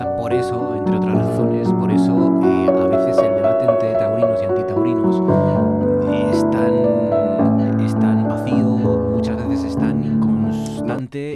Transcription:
Already playing: B1 D4 D5 F#5
0.04 D5
0.31 F#4
0.59 D4
0.86 F#3
1.13 A#1
1.39 A#2
1.65 F#3
1.91 C#4
2.17 E4
2.43 F#4
2.68 C#5
2.93 E5
3.18 C#5
3.44 E5
3.68 C#5
3.95 E5
4.22 C#5
4.49 F#4
4.76 E4
5.04 F#3
5.28 G1
5.55 D2
5.81 B3
6.07 D4
6.32 E4
6.57 B4
6.84 D5
7.12 E5
7.39 A1
7.67 A2
7.96 A3
8.24 D4
8.52 A1
8.84 E2
9.14 A3
9.45 C#4
9.77 D2
10.11 A2
10.44 A3
10.77 D4

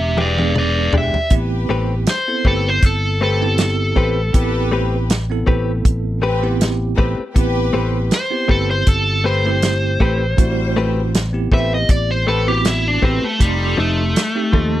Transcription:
Already playing: E1 G#3 B3 D4 G4 E5
0.17 E3 G#3 D4 G4 B4 D5, high tom
0.38 G#3 B3 D4 G#4, high tom
0.55 B4 D5, mid tom
0.93 E1 E3 G#3 D4 G4, floor tom
0.98 E5
1.14 muted fingered electric bass stroke, floor tom
1.30 A1 B3 C4 E4 G4 B4, kick, closed hi-hat
1.69 A1 A3 C4 G4 B4
2.06 C5, snare, closed hi-hat
2.28 B3 C4 E4 A4
2.45 G1 A3 C4 G4 A4 B4, kick
2.68 C5
2.82 G1 A4, kick, closed hi-hat
3.18 A3 C4 G4 A4
3.23 A4 B4
3.41 B3 C4 E4 G4
3.58 snare, closed hi-hat
3.95 A1 A3 C4 G4 B4, kick
4.33 A1 B3 C4 E4 G4 B4, kick, closed hi-hat
4.71 A3 C4 G4 B4
5.10 snare, closed hi-hat
5.30 B3 C4 E4 A4
5.47 A1 A3 C4 G4 B4, kick
5.85 A1, kick, closed hi-hat
6.22 A3 C4 G4 B4
6.43 B3 C4 E4 G4
6.61 snare, closed hi-hat
6.96 A1 A3 C4 G4 B4, kick
7.19 muted fingered electric bass stroke
7.34 A1 B3 C4 E4 G4 B4, kick, closed hi-hat
7.73 A1 A3 C4 G4 B4
8.11 C5, snare, closed hi-hat
8.30 B3 C4 E4 G4
8.48 G1 A3 C4 G4 A4 B4, kick
8.71 C5
8.87 G1 A4, kick, closed hi-hat
9.24 A3 C4 G4 A4 B4 C5
9.45 A3 C4 E4 G4
9.62 snare, closed hi-hat
10.00 A1 A3 C4 G4 B4, kick
10.37 A1 G3 A3 C4 E4 F#4 C5, kick, closed hi-hat
10.76 A3 C4 G4 B4
11.14 snare, closed hi-hat
11.33 B3 C4 E4 G4
11.52 A1 A3 C4 G4 B4 E5, kick
11.74 D#5
11.89 A1 D5, kick, closed hi-hat
12.11 C5
12.25 A3 C4 G4 A4 B4
12.47 B3 C4 E4 F#4 G4
12.65 E4, snare, closed hi-hat
12.88 D4
13.02 A1 A3 C4 G4 B4, kick
13.24 A3, muted fingered electric bass stroke
13.39 F1 G3 A3 C4 D#4 F4 G4 A4, kick, closed hi-hat
13.77 F1 F3 A3 C4 D#4 A4
14.16 snare, closed hi-hat
14.35 A3 C4 D#4 G4
14.53 D#2 F3 C4 D#4 A4, kick

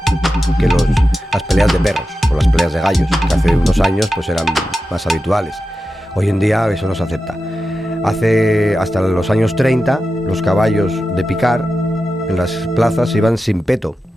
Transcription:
Already playing: G5
0.07 A1, kick, closed hi-hat, low woodblock
0.25 clap
0.34 low woodblock
0.43 closed hi-hat
0.60 E1
0.70 low woodblock
0.79 closed hi-hat
0.97 A1, kick, low woodblock
1.14 closed hi-hat
1.33 low woodblock
1.51 A1, closed hi-hat
1.60 low woodblock
1.69 clap
1.87 closed hi-hat
1.96 low woodblock
2.23 kick, closed hi-hat, low woodblock
2.41 A1, kick
2.59 closed hi-hat, low woodblock
2.86 low woodblock
2.95 A1, kick, closed hi-hat
3.12 clap
3.22 low woodblock
3.30 closed hi-hat
3.48 E1, low woodblock
3.66 closed hi-hat
3.84 low woodblock
4.02 closed hi-hat
4.12 low woodblock
4.38 closed hi-hat
4.47 low woodblock
4.56 clap, closed hi-hat
4.74 closed hi-hat, low woodblock
5.10 closed hi-hat, low woodblock
5.28 E3 E5
5.46 A4
5.61 E4
6.54 A5
12.29 D6

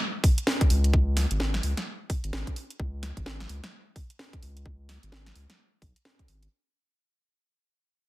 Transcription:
0.24 kick, open hi-hat
0.38 closed hi-hat
0.47 snare
0.61 kick, closed hi-hat
0.70 C#2, open hi-hat
0.84 closed hi-hat
0.93 kick
1.17 snare, open hi-hat
1.31 G#1, closed hi-hat
1.40 snare
1.54 snare, closed hi-hat
1.63 C#2, open hi-hat
1.77 snare, closed hi-hat
2.10 kick, open hi-hat
2.24 G#1, closed hi-hat
2.33 G#1, snare, closed hi-hat
2.47 kick, closed hi-hat
2.56 open hi-hat
2.70 closed hi-hat
2.80 C#2, kick
3.03 snare, open hi-hat
3.17 G#1, kick, closed hi-hat
3.26 snare
3.40 snare, closed hi-hat
3.49 C#2, open hi-hat
3.64 snare, closed hi-hat
3.96 kick, open hi-hat
4.10 closed hi-hat
4.19 snare
4.33 kick, closed hi-hat
4.42 C#2, open hi-hat
4.57 closed hi-hat
4.66 kick
4.89 snare, open hi-hat
5.03 G#1, closed hi-hat
5.12 snare
5.26 snare, closed hi-hat
5.36 C#2, open hi-hat
5.50 snare, closed hi-hat
5.82 B1, kick, open hi-hat
5.96 closed hi-hat
6.05 snare, closed hi-hat
6.19 kick, closed hi-hat
6.28 G#1, open hi-hat
6.43 closed hi-hat

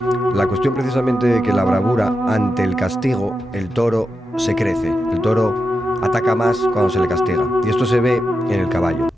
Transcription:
Already playing: B2 F#4
0.74 C#4
0.83 B3
3.74 B2
4.33 E4
5.21 F#4
8.34 E4

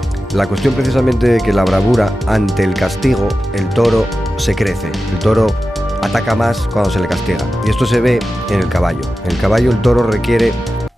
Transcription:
Already playing: G3 D4 F4 G4 A#4
0.03 G1, kick, closed hi-hat
0.17 closed hi-hat
0.30 G1, closed hi-hat
0.44 closed hi-hat
0.57 G1, snare, closed hi-hat
0.71 closed hi-hat
0.85 G1 F4, closed hi-hat, mid tom
0.98 G1, closed hi-hat
1.12 G1, kick, closed hi-hat
1.26 closed hi-hat
1.39 G1, closed hi-hat
1.53 closed hi-hat
1.67 G1, snare, closed hi-hat
1.80 closed hi-hat
1.94 G1, closed hi-hat
2.08 closed hi-hat
2.21 G1 G4, kick, closed hi-hat
2.35 closed hi-hat
2.49 G1, closed hi-hat
2.62 closed hi-hat
2.76 G1, snare, closed hi-hat
2.89 closed hi-hat
3.03 G1 G4, closed hi-hat, mid tom
3.17 G1, closed hi-hat
3.30 G1, kick, closed hi-hat
3.44 closed hi-hat
3.58 G1, closed hi-hat
3.71 closed hi-hat
3.85 G1 A#4, snare, closed hi-hat
3.99 closed hi-hat
4.12 G1, closed hi-hat
4.26 closed hi-hat, mid tom
4.39 G1, kick, closed hi-hat
4.53 closed hi-hat
4.67 G1, closed hi-hat
4.80 closed hi-hat
4.94 G1, snare, closed hi-hat
5.08 closed hi-hat
5.21 G1 D5, closed hi-hat, mid tom
5.35 G1, closed hi-hat
5.48 G1, kick, closed hi-hat
5.62 closed hi-hat
5.76 G1, closed hi-hat
5.89 closed hi-hat
6.03 G1, snare, closed hi-hat
6.17 closed hi-hat
6.30 G1, closed hi-hat, mid tom
6.44 closed hi-hat
6.57 A#1 A#3 A#4, kick, closed hi-hat
6.71 closed hi-hat
6.85 A#1, closed hi-hat
6.98 closed hi-hat
7.12 A#1, snare, closed hi-hat
7.26 closed hi-hat
7.39 A#1 C5, closed hi-hat, mid tom
7.53 A#1, closed hi-hat
7.66 A#1, kick, closed hi-hat
7.80 closed hi-hat
7.94 A#1, closed hi-hat
8.08 closed hi-hat
8.21 A#1 D5, snare, closed hi-hat
8.35 closed hi-hat
8.48 A#1, closed hi-hat
8.62 closed hi-hat, mid tom
8.76 A#1, kick, closed hi-hat
8.89 closed hi-hat
9.03 A#1, closed hi-hat
9.17 closed hi-hat
9.30 A#1, snare, closed hi-hat
9.44 closed hi-hat
9.58 A#1 A#4, closed hi-hat, mid tom
9.71 A#1, closed hi-hat
9.85 A#1, kick, closed hi-hat
9.98 closed hi-hat
10.12 A#1, closed hi-hat
10.26 closed hi-hat
10.39 A#1, snare, closed hi-hat
10.53 closed hi-hat
10.67 A#1, closed hi-hat
10.80 closed hi-hat

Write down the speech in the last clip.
la cuestión precisamente de que la bravura ante el castigo, el toro se crece, el toro ataca más cuando se le castiga. Y esto se ve en el caballo. En el caballo el toro requiere,